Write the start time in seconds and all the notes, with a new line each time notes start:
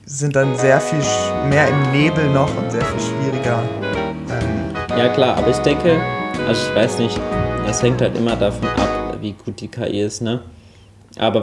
0.41 F#3 B3 D#4 G#4
0.57 B3 F#4 G#4 D#5
1.02 G#2 F#3 B3 D#4 F#4 G#4 D#5, kick, ride
1.18 F#2
1.34 D#2 F#3 A#3 B3 D#4
1.50 F#2 G#2 F#3 B3 D#4 F#4 G#4 B4 D#5, kick, hi-hat pedal, ride
1.54 B3 G#4 C#5
1.84 muted upright bass stroke, ride
1.99 F2 D#3 A3 C#4 D#4 F4 C5, kick
2.32 A3 C4 C#4 F4
2.47 F2 A2 D#3 F3 A3 C4 C#4 D#4 A4, kick, hi-hat pedal, ride
2.71 A4
2.80 G#3 E4 G#4 A#4 C#5 E5, kick, ride
2.84 C#4
2.94 A#2 E3 G#3 A#3 C#4 E4
3.28 E3 A#3 C#4 G#4, muted upright bass stroke
3.44 G#2 A#2 E3 G#3 C#4, kick, hi-hat pedal, ride
3.76 G3 G#3 A#3 C#4 E4 G4 B4
3.92 D#2 D#3 G3 C#4 E4 A#4, kick, ride
4.27 E3 A#3 C#4 G4, snare
4.40 E2 D#3 G3 C#4 E4, kick, hi-hat pedal, ride
4.73 F#4 G#4 B4 D#5
4.88 G#2 F#3 B3 D#4 F#4 G#4 D#5, kick, ride
5.37 C#2 G#2 F#3 B3 D#4 F#4 G#4 D#5, kick, hi-hat pedal, ride
5.70 F#3 A#3 B3 D#4, ride
5.84 B1 G#2 F#3 B3 D#4, kick
5.88 F#4 G#4 C#5
6.18 F#3 G#3 B3 D#4, muted upright bass stroke
6.33 F#1 G#2 F#3 G#3 B3 D#4 F#4 B4, kick, hi-hat pedal, ride
6.81 G#1 G#2 F#3 B3 D#4 G#4, kick, ride
7.15 F#3 A#3 B3 D#4 F#4 G#4 D#5, kick, ride
7.30 A#1 G#2 F#3 B3 D#4 F#4 G#4 B4 D#5, hi-hat pedal
7.66 snare
7.79 B1 G#2 F#3 B3 D#4, kick, ride
8.14 muted upright bass stroke, snare
8.28 A#1 G#2 F#3 B3 D#4, kick, hi-hat pedal, ride
8.62 F#4 G#4 B4 D#5, ride
8.77 G#1 G#2 F#3 G#3 A#3 B3 D#4 F#4 G#4 B4 D#5, kick, snare, splash